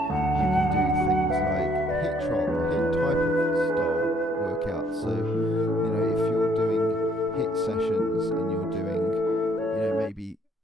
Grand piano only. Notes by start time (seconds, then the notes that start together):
Already playing: C#4 E4 A4 C#5
0.10 D2
0.39 F#3
0.70 D4
1.00 F#4
1.30 B4
1.59 F#4
1.88 B4
2.18 D4
2.47 E2
2.77 E3
3.07 D4
3.38 E4
3.70 G#4
4.02 E4
4.35 G#4
4.69 D4
5.02 A2
5.34 E3
5.67 C#4
6.01 E4
6.35 A4
6.69 E4
7.02 A4
7.33 C#4
7.67 A3
7.99 E3
8.31 C#4
8.63 E4
8.94 A4
9.27 E4
9.60 A4
9.91 C#4